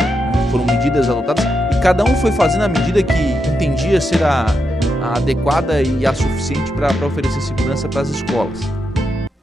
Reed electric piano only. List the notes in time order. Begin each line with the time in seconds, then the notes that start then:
Already playing: A3 C4 E4 G4 C5
0.33 A#3 C#4 F4 G4 C#5
2.05 A#3 C#4 F4 G4 C#5
3.08 A#3 D4 E4 G4 C5
4.80 A#3 D4 E4 G4 B4
4.89 C5
6.18 F3 A3 E4 G4
7.57 F3 A3 E4 G4
8.95 G3 C4 E4 A4